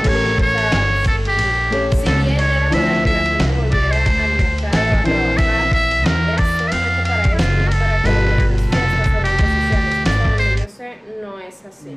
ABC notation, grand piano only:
X:1
M:4/4
L:1/8
Q:"Swing 16ths" 1/4=90
K:Aphr
V:1 name="Grand piano"
[A,^CGAB]4- [A,CGAB] [A,CG^c]3 | [E,F,DEc]6- [E,F,DEc] [E,CDB]- | [E,CDB]6- [E,CDB] z | [=B,,G,FA]8 |]